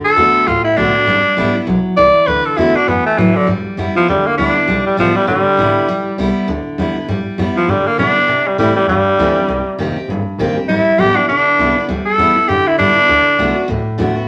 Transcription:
Already playing: D3
0.05 A4
0.16 E2 D3 A3 B3 F#4
0.35 muted upright bass stroke
0.47 D2 A2 F4
0.64 E4
0.76 B1 D3 A3 B3 D4 F#4
0.94 B3 F#4
1.07 G1 G3
1.25 muted upright bass stroke
1.37 A1 G3 B3 E4
1.55 B3 E4
1.67 B1 F#3
1.85 muted upright bass stroke
1.97 C2 E3 D5
2.15 muted upright bass stroke
2.27 D2 D3 B4
2.46 A4, muted upright bass stroke
2.57 E2 D3 A3 B3 E4 F#4
2.76 B3 D4 F#4, muted upright bass stroke
2.88 F#2 E3 B3
3.06 A3
3.18 A2 E3 F#3
3.35 D3
3.47 G2 G3
3.66 muted upright bass stroke
3.77 F#2 G3 B3 E4
3.95 F3 B3 E4, muted upright bass stroke
4.08 E2 D3 G3
4.26 A#3, muted upright bass stroke
4.38 D2 G3 B3 D4 E4
4.55 B3 E4
4.68 B1 G3
4.86 G3, muted upright bass stroke
4.97 A1 F3 G3 B3 E4
5.15 G3 B3 E4, muted upright bass stroke
5.27 G1 D3 G3
5.57 A1 G3 B3 E4
5.76 muted upright bass stroke
5.88 B1 G3
6.07 muted upright bass stroke
6.18 C2 G3 B3 E4
6.48 D2 D3
6.78 E2 G3 B3 E4
6.96 B3 E4, muted upright bass stroke
7.08 G2 G3
7.26 muted upright bass stroke
7.38 F#2 G3 B3 E4
7.55 F3 B3 E4
7.68 G2 D3 G3
7.86 A#3, muted upright bass stroke
7.98 B2 G3 B3 D4 E4
8.16 B3 E4, muted upright bass stroke
8.28 C3
8.46 G3, muted upright bass stroke
8.58 A2 E3 G3 A3 C4 E4
8.76 G3 C4 E4
8.87 E2 G2 G3
9.06 muted upright bass stroke
9.18 D2 E3 A3 C4 E4
9.36 C4 E4
9.48 C2 C3
9.66 muted upright bass stroke
9.78 F1 D#3 A#3 C4 G4
9.96 C4 G4, muted upright bass stroke
10.08 G1 G2
10.26 muted upright bass stroke
10.38 A#1 D#3 A#3 C4 G4
10.56 C4 G4, muted upright bass stroke
10.68 G1 G3 E4
10.98 A1 G3 B3 E4 G4
11.16 B3 D4 E4
11.28 B1 D3 D4
11.59 C2 G3 B3 E4
11.76 B3 E4
11.89 D2 G3
12.05 A4, muted upright bass stroke
12.18 E2 G3 B3 E4
12.36 B3 E4, muted upright bass stroke
12.49 F#2 D3 G4
12.67 E4, muted upright bass stroke
12.78 G2 G3 B3 D4 E4
12.96 B3 E4, muted upright bass stroke
13.09 D2 D3
13.26 muted upright bass stroke
13.38 C2 D3 A3 B3 F#4
13.55 B3 F#4, muted upright bass stroke
13.68 D2 A2
13.98 E2 D3 A3 B3 F#4
14.15 B3 F#4, muted upright bass stroke

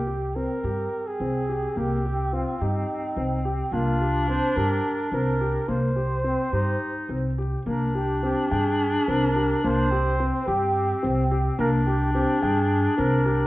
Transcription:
Already playing: C2 C4 G4
0.07 G4
0.36 C4 A#4
0.63 G2 G4
1.07 G#4
1.20 C2 C4
1.49 G4
1.76 C2 A#3 G4
2.06 G4
2.33 C4 F4
2.61 G2 D#4 G4
3.16 C2 C4
3.45 G4
3.72 C2 A#3 D4 F4
4.01 G4
4.28 C4 C5
4.56 G2 G4 A#4
5.12 C2 C4 A#4
5.41 G4
5.68 C2 A#3 C5
5.96 G4
6.24 C4
6.52 G2 D#4 G4
7.09 C2 C4
7.38 G4
7.66 C2 A#3 D4 A#4
7.95 G4
8.23 C4 G4
8.51 G2 G#4 G5
9.08 C2 C4 A#4
9.36 G4
9.64 C2 A#3 C5
9.91 C4 G4
10.20 C4
10.47 G2 G4
11.03 C2 C4
11.31 G4
11.58 C2 A#3 D4 A#4
11.86 G4
12.13 C4 G4
12.40 G2 G#4 G5
12.96 C2 C4 A#4
13.26 G4

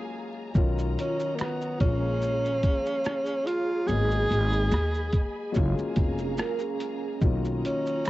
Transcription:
Already playing: F#3 G#3 A#3 C#4 F4 G#4 F5 G#5 A#5
0.55 B1 D#3 F#3 C#4 F4 A#4 C#5 D#5, kick, shaker
0.78 shaker
0.99 C#4, closed hi-hat, shaker
1.20 shaker
1.35 A#3 B3, finger snap, shaker
1.41 cross-stick
1.61 shaker
1.79 A#1 F3 G#3 A#3 C#4 G#4 F5, kick, closed hi-hat, shaker
1.84 F4
2.22 shaker
2.45 shaker
2.63 kick, closed hi-hat, shaker
2.86 shaker
3.04 finger snap, cross-stick, shaker
3.26 shaker
3.46 F4, closed hi-hat, shaker
3.86 G#1 F#3 G#3 A#3 G#4 D#5 G#5 B5, shaker
3.90 B3 D#4
4.11 shaker
4.31 G#1, closed hi-hat, shaker
4.53 shaker
4.71 D#2, finger snap, cross-stick, shaker
4.94 shaker
5.13 kick, closed hi-hat, shaker
5.52 F#3 G#3 A#3, shaker
5.56 F#1 C#4 F4 F5 A#5, kick
5.78 muted upright bass stroke, shaker
5.96 F1, kick, closed hi-hat, shaker
6.18 C#4 G#4, shaker
6.37 F4 A#4, finger snap, cross-stick, shaker
6.59 C#4 G#4, shaker
6.80 closed hi-hat, shaker
7.21 B1 D#3 F#3 A#3 C#4 F4 C#5 D#5 A#5, kick, shaker
7.45 shaker
7.65 C#4, closed hi-hat, shaker
7.86 shaker
8.05 finger snap, shaker

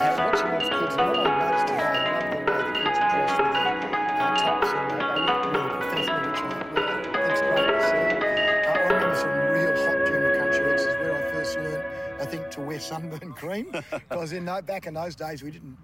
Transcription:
Already playing: G#3 B3 C#4 E4 G#4 B4 F#5
0.07 closed hi-hat, shaker
0.18 B3 E5, kick, muted conga, high conga, shaker
0.33 G#1 B4, cross-stick, closed hi-hat, muted conga, shaker
0.45 shaker
0.60 closed hi-hat, muted conga, claves, shaker
0.71 C#2 F#3 C#4 D#4 G#4, kick, shaker
0.87 closed hi-hat, high conga, low conga, shaker
0.98 C#2 B3 F#5, shaker
1.14 closed hi-hat, high conga, claves, shaker
1.25 C#4 G#5, kick, cross-stick, shaker
1.40 G#1, closed hi-hat, shaker
1.52 B4, shaker
1.67 closed hi-hat, muted conga, low conga, shaker
1.79 E4 D#5, kick, shaker
1.94 B1, closed hi-hat, muted conga, claves, shaker
2.06 G#3, shaker
2.21 closed hi-hat, shaker
2.32 kick, shaker
2.47 B4, cross-stick, closed hi-hat, high conga, shaker
2.59 B4, shaker
2.75 G#1, closed hi-hat, claves, shaker
2.85 C#2 G#4 G#5 A5, kick, shaker
3.01 G#3, closed hi-hat, high conga, low conga, shaker
3.13 C#2, high conga, shaker
3.28 C#4, closed hi-hat, high conga, shaker
3.39 kick, cross-stick, shaker
3.55 G#1 B4, closed hi-hat, claves, shaker
3.65 F#5, shaker
3.82 closed hi-hat, muted conga, low conga, shaker
3.92 G#4 G#5, kick, shaker
4.09 B1, closed hi-hat, shaker
4.20 C#4, shaker
4.36 closed hi-hat, claves, shaker
4.47 B3, kick, muted conga, high conga, shaker
4.62 B4, cross-stick, closed hi-hat, muted conga, shaker
4.75 shaker
4.89 G#1, closed hi-hat, muted conga, shaker
5.00 C#2 C#4 E4, kick, shaker
5.15 closed hi-hat, high conga, low conga, claves, shaker
5.27 C#2 B3, high conga, shaker
5.43 closed hi-hat, high conga, shaker
5.54 C#4, kick, cross-stick, shaker
5.69 G#1, closed hi-hat, shaker
5.81 B4, shaker
5.96 closed hi-hat, muted conga, low conga, claves, shaker
6.07 E4, kick, shaker
6.23 B1, closed hi-hat, muted conga, shaker
6.34 G#3, shaker
6.51 closed hi-hat, shaker
6.61 kick, shaker
6.76 B4, cross-stick, closed hi-hat, high conga, claves, shaker
6.87 B4, shaker
7.03 G#1, closed hi-hat, shaker
7.14 C#2 G#4 C#5, kick, shaker
7.29 G#3, closed hi-hat, high conga, low conga, shaker
7.41 C#2, high conga, shaker
7.56 C#4, closed hi-hat, high conga, claves, shaker
7.68 E5, kick, cross-stick, shaker
7.83 G#1 B4, closed hi-hat, shaker
7.96 shaker
8.10 closed hi-hat, muted conga, low conga, shaker
8.21 G#4 D#5, kick, shaker
8.37 closed hi-hat, claves, shaker
8.48 G#4, shaker
8.63 closed hi-hat, shaker
8.75 G#4 C#5, kick, muted conga, high conga, shaker
8.90 B1 E4, cross-stick, closed hi-hat, muted conga, shaker
9.01 C#2 B3 C#4 E4 C#5, kick
9.18 muted conga

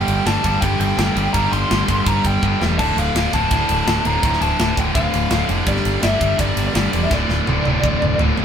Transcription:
Already playing: G2 D3 G3 G5
0.08 G1, ride
0.25 G1 G2 D3 G3 A5, snare, ride
0.44 G1 G2 D3 G3, kick, ride
0.61 G1 G2 D3 G3 G5, kick, ride
0.80 G1 G5, ride
0.97 G1 G2 D3 G3, snare, ride
1.15 G1 G2 D3 G3, ride
1.33 G1 G2 D3 G3 A#5, kick, ride
1.52 G1 C6, ride
1.70 G1 G2 D3 G3, snare, ride
1.87 G1 G2 D3 G3, kick, ride
2.05 G1 G2 D3 G3 A#5, kick, ride
2.25 G1 G5, kick, ride
2.43 G1 G2 D3 G3, kick
2.61 E1 G2 D3 G3, snare
2.79 D1 D2 A2 D3 A5, kick, crash
2.97 D1 F5, ride
3.15 D1 D2 A2 D3, snare, ride
3.33 D1 D2 A2 D3 A5, kick, ride
3.51 D1 D2 A2 D3, kick, ride
3.69 D1, ride
3.86 D1 D2 A2 D3, snare, ride
4.05 D1 D2 A2 D3 A#5, ride
4.23 D1 D2 A2 D3, kick, ride
4.33 snare
4.41 D1 A5, ride
4.59 D1 D2 A2 D3, snare, ride
4.77 D1 D2 A2 D3 G5, kick, ride
4.95 D1 D2 A2 D3 F5, kick, ride
5.13 D1, ride
5.31 D1 D2 A2 D3, snare, ride
5.49 F1 D2 A2 D3, ride
5.66 G1 G2 D3 G3 D5, kick, ride
5.76 snare
5.85 G1, ride
6.02 G1 G2 D3 G3 E5, snare, ride
6.21 G1 G2 D3 G3, kick, ride
6.38 G1 G2 D3 G3 D5, kick, ride
6.57 G1, ride
6.68 D5
6.75 G1 G2 D3 G3, snare, ride
6.93 E1 G2 D3 G3, ride
7.04 E5
7.11 D1 D2 A2 D3 D5, kick, snare
7.29 D1, snare
7.47 D1 D2 A2 D3, high tom
7.65 D1 D2 A2 D3, high tom
7.81 D1 D2 A2 D3, kick, mid tom
8.02 D1, mid tom
8.18 D1 D2 A2 D3, floor tom
8.37 D1 D2 A2 D3, floor tom

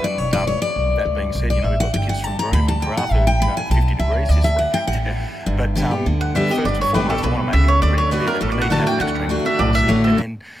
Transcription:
0.04 D5
0.18 E1 C#5
0.33 D5
0.47 C#5
0.62 D5
0.76 B1
1.06 C#2
1.35 B1
1.50 D5
1.64 A1 E5
1.80 F#5
1.93 G1 G5
2.09 F#5
2.24 A5
2.39 A#5
2.52 D2 B5
2.68 A5
2.82 G5
2.97 F#5
3.11 A1 E5
3.27 G5
3.42 B5
3.57 G#5
3.70 B1 A5
3.99 C#2 E5
4.15 C#5
4.29 D2 D5
4.44 E5
4.59 F#5
4.74 G5
4.87 A1 F#5
5.46 G1 G2
5.75 D3 G3 B3 G4
5.91 B3 G4
6.06 D2 D3
6.21 F#5
6.35 D3 G3 B3 G4 E5
6.50 B3 G4 D#5
6.65 G1 G2 D5
6.81 C#5
6.94 A1 D3 G3 B3 G4 B4
7.09 B3 G4 A4
7.23 B1 B2 B4
7.53 C#2 C#3 E5
7.68 C#5
7.82 D2 D3 D5
7.98 C#5
8.11 D3 A3 D4 F#4 B4
8.27 D4 F#4 A#4
8.41 A1 A2 A4
8.52 D5
8.62 F#5
8.70 D3 A3 D4 F#4 A5
8.86 D4 F#4 G5
9.00 D2 D3 F#5
9.29 D3 A3 D4 F#4
9.45 D4 F#4 E5
9.59 B1 A2 D5
9.75 E5
9.88 A1 D3 A3 D4 F#4 C#5
10.04 A4
10.18 G1 G2

